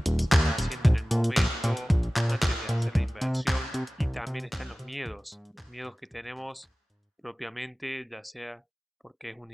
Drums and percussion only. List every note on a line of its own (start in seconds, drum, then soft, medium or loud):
0.06 closed hi-hat medium
0.19 closed hi-hat medium
0.32 kick loud
0.32 clap loud
0.32 closed hi-hat medium
0.45 closed hi-hat soft
0.58 closed hi-hat medium
0.72 closed hi-hat medium
0.85 kick loud
0.85 closed hi-hat medium
0.98 closed hi-hat soft
1.11 closed hi-hat medium
1.24 closed hi-hat soft
1.37 kick loud
1.37 clap loud
1.37 closed hi-hat soft
1.51 closed hi-hat soft
1.64 closed hi-hat medium
1.77 closed hi-hat medium
1.90 kick loud
1.90 closed hi-hat soft
2.03 closed hi-hat soft
2.16 clap medium
2.16 closed hi-hat medium
2.30 closed hi-hat medium
2.43 kick loud
2.43 clap loud
2.43 closed hi-hat soft
2.56 closed hi-hat soft
2.69 closed hi-hat medium
2.82 closed hi-hat medium
2.95 kick loud
2.95 closed hi-hat soft
3.08 closed hi-hat soft
3.21 closed hi-hat medium
3.35 closed hi-hat soft
3.48 kick loud
3.48 clap loud
3.61 closed hi-hat soft
3.74 closed hi-hat medium
3.87 closed hi-hat soft
4.00 kick loud
4.00 closed hi-hat soft
4.14 closed hi-hat soft
4.27 closed hi-hat medium
4.40 closed hi-hat soft
4.53 kick loud
4.53 clap loud
4.53 closed hi-hat soft
4.66 closed hi-hat soft
4.79 closed hi-hat medium
4.93 closed hi-hat soft
5.06 kick loud
5.06 closed hi-hat soft
5.19 closed hi-hat soft
5.32 closed hi-hat medium
5.45 closed hi-hat soft
5.58 kick loud
5.58 clap loud
5.58 closed hi-hat soft
5.72 closed hi-hat soft
5.85 closed hi-hat medium
5.98 closed hi-hat soft
6.11 kick loud
6.11 closed hi-hat soft
6.24 closed hi-hat soft
6.37 clap medium
6.37 closed hi-hat medium
6.50 closed hi-hat soft
6.64 kick loud
6.64 clap loud
6.77 closed hi-hat soft
6.90 closed hi-hat medium
7.03 closed hi-hat soft